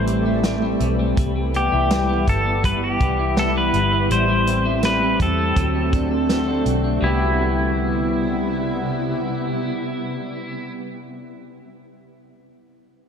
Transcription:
0.00 0.77 A1 medium
0.00 4.05 E3 medium
0.00 0.44 G3 soft
0.00 4.06 G3 medium
0.00 1.14 A3 medium
0.00 0.25 E4 medium
0.07 0.62 C4 soft
0.07 closed hi-hat soft
0.25 1.72 E4 medium
0.44 0.81 G3 medium
0.44 snare medium
0.44 closed hi-hat medium
0.62 0.99 C4 medium
0.80 1.15 B1 medium
0.80 1.17 G3 soft
0.80 closed hi-hat soft
0.99 1.54 C4 medium
1.17 1.69 C2 medium
1.17 1.35 G3 medium
1.17 4.08 B3 medium
1.17 4.07 E4 medium
1.17 kick loud
1.17 closed hi-hat medium
1.36 1.90 G3 medium
1.54 2.08 B3 soft
1.54 2.29 G4 medium
1.54 closed hi-hat soft
1.72 2.25 C2 medium
1.72 3.19 E4 medium
1.90 2.27 G3 medium
1.90 snare loud
1.90 closed hi-hat medium
2.09 2.45 B3 medium
2.28 2.97 G1 medium
2.28 2.64 G3 soft
2.28 2.62 A4 medium
2.28 kick medium
2.28 closed hi-hat soft
2.46 3.00 B3 medium
2.64 2.82 G3 medium
2.64 2.83 B4 medium
2.64 kick medium
2.64 closed hi-hat medium
2.84 3.39 G4 medium
3.01 3.70 C2 medium
3.01 3.55 B3 medium
3.01 kick medium
3.01 closed hi-hat soft
3.19 4.17 E4 soft
3.37 3.73 G3 soft
3.37 3.55 A4 medium
3.37 snare medium
3.37 closed hi-hat medium
3.56 3.91 B3 medium
3.56 4.12 B4 medium
3.73 4.08 G1 medium
3.73 4.09 G3 soft
3.73 closed hi-hat soft
3.93 4.18 B3 medium
4.10 5.15 A1 medium
4.10 4.28 G3 medium
4.10 5.55 A3 medium
4.10 7.00 C4 medium
4.10 5.55 G4 medium
4.10 4.85 C5 medium
4.10 closed hi-hat medium
4.29 4.82 G3 soft
4.47 5.02 C4 medium
4.47 closed hi-hat soft
4.65 5.64 E4 medium
4.83 5.19 G3 medium
4.83 5.22 B4 medium
4.83 snare medium
4.83 closed hi-hat medium
5.02 5.38 C4 soft
5.20 5.54 E2 medium
5.20 6.63 A4 medium
5.20 kick medium
5.20 closed hi-hat soft
5.38 5.75 C4 soft
5.56 6.62 D2 medium
5.56 7.01 D3 medium
5.56 7.00 F#3 medium
5.56 7.01 A3 medium
5.56 7.01 F#4 medium
5.56 kick medium
5.56 closed hi-hat medium
5.75 6.29 C4 soft
5.93 6.46 D4 soft
5.93 kick medium
5.93 closed hi-hat soft
6.11 7.06 A4 medium
6.29 6.65 C4 medium
6.29 snare medium
6.29 closed hi-hat medium
6.47 6.83 D4 medium
6.65 7.00 B1 medium
6.65 7.03 C4 soft
6.65 closed hi-hat soft
6.84 7.04 D4 soft
7.01 10.96 C2 medium
7.01 10.71 C3 medium
7.01 10.99 G3 medium
7.01 10.71 G3 medium
7.01 11.01 B3 medium
7.01 10.71 B3 medium
7.01 10.71 E4 medium
7.01 10.72 E4 medium
7.01 11.03 E4 medium
7.06 11.04 G4 medium

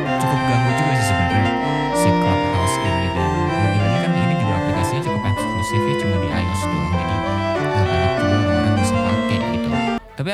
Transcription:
0.05 1.30 C3 medium
0.05 1.94 C4 medium
0.05 0.66 C5 medium
0.05 0.20 F5 medium
0.20 0.38 A5 medium
0.36 0.70 G5 medium
0.67 1.00 A#4 medium
0.67 0.99 F5 medium
0.98 1.31 A4 medium
0.98 1.29 F5 medium
1.30 1.61 A#2 medium
1.30 3.18 A#4 medium
1.30 1.36 G5 medium
1.45 1.52 F5 medium
1.61 1.92 D3 medium
1.61 1.90 E5 medium
1.91 2.26 F3 medium
1.91 2.55 D4 medium
1.91 2.23 D5 medium
2.24 3.17 C3 medium
2.24 2.54 F5 medium
2.54 3.16 E4 medium
2.54 2.87 C6 medium
2.85 3.16 A#5 medium
3.16 3.50 D3 medium
3.16 3.35 G4 medium
3.16 3.79 C5 medium
3.16 3.48 A5 medium
3.33 3.48 F4 medium
3.48 3.79 E3 medium
3.48 3.55 E4 medium
3.48 3.81 G5 medium
3.64 3.70 D4 medium
3.80 4.41 F3 medium
3.80 4.41 C4 medium
3.80 4.10 D5 medium
3.80 3.97 F5 medium
3.96 4.11 E5 medium
4.11 5.03 C5 medium
4.11 4.42 F5 medium
4.42 4.76 D3 medium
4.42 4.57 C4 medium
4.42 5.05 A5 medium
4.58 4.75 D4 medium
4.73 5.06 C3 medium
4.73 4.90 E4 medium
4.89 5.04 F4 medium
5.04 5.20 G#2 medium
5.04 5.12 E4 medium
5.04 5.14 B4 medium
5.04 6.33 B5 medium
5.22 5.28 B2 medium
5.36 5.68 A2 medium
5.36 5.44 D4 medium
5.36 5.45 C5 medium
5.68 5.99 G#2 medium
5.68 6.01 F4 medium
5.68 6.29 B4 medium
5.99 6.08 G#2 medium
5.99 6.17 E4 medium
6.15 6.29 D4 medium
6.30 6.46 A2 medium
6.30 6.38 C4 medium
6.30 6.95 A4 medium
6.30 6.94 C6 medium
6.47 6.63 G2 medium
6.61 6.95 F2 medium
6.61 6.69 D4 medium
6.93 7.24 E2 medium
6.93 7.57 E4 medium
6.93 7.24 C5 medium
6.93 7.54 G5 medium
7.25 7.55 G2 medium
7.25 7.39 D5 medium
7.40 7.56 E5 medium
7.55 7.64 D3 medium
7.55 8.18 F#4 medium
7.55 7.87 D5 medium
7.55 7.61 F#5 medium
7.70 7.85 A5 medium
7.85 8.19 C3 medium
7.85 8.19 E5 medium
7.85 8.16 G5 medium
8.17 8.47 A#2 medium
8.17 8.78 D4 medium
8.17 8.79 D5 medium
8.17 8.46 F#5 medium
8.47 8.80 A2 medium
8.47 8.76 F#5 medium
8.77 9.09 G2 medium
8.77 9.98 A#3 medium
8.77 9.40 C5 medium
8.77 8.83 G5 medium
8.94 9.10 F5 medium
9.09 9.18 A2 medium
9.09 9.42 E5 medium
9.41 9.49 A#2 medium
9.41 9.49 A#4 medium
9.41 9.70 D5 medium
9.71 9.80 C3 medium
9.71 9.89 A4 medium
9.71 9.98 F5 medium
9.87 9.98 G4 medium

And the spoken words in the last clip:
cukup ganggu juga sih sebenarnya si clubhouse ini. Dan lebih lagi kan ini juga aplikasinya cukup eksklusif ya cuma di iOS doang. Jadi nggak banyak juga orang-orang yang bisa pakai gitu. Tapi